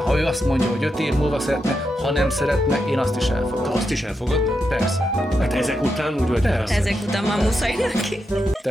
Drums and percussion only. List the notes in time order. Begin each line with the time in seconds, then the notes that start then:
0.07 kick, closed hi-hat
0.41 kick, closed hi-hat
0.59 snare, closed hi-hat
0.94 closed hi-hat
1.12 kick, closed hi-hat
1.45 closed hi-hat
1.63 snare, closed hi-hat
1.98 closed hi-hat
2.16 kick, closed hi-hat
2.51 kick, closed hi-hat
2.69 snare, closed hi-hat
3.03 closed hi-hat
3.21 kick, closed hi-hat
3.56 closed hi-hat
3.74 snare, closed hi-hat
4.08 closed hi-hat
4.27 kick, closed hi-hat
4.61 kick, closed hi-hat
4.79 snare, closed hi-hat
5.14 closed hi-hat
5.31 kick, closed hi-hat
5.66 closed hi-hat
5.83 snare, closed hi-hat
6.18 closed hi-hat
6.36 kick, closed hi-hat
6.71 kick, closed hi-hat
6.90 snare
7.07 snare
7.24 snare
7.40 kick, crash
7.75 closed hi-hat
7.93 snare, closed hi-hat
8.28 closed hi-hat
8.46 kick, closed hi-hat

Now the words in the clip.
Ha ő azt mondja, hogy öt év múlva szeretne, ha nem szeretne, én azt is Te elfogadom. azt is elfogadnád? Persze. Hát ezek után úgy vagy Persze. Ezek után már Persze. muszáj neki. De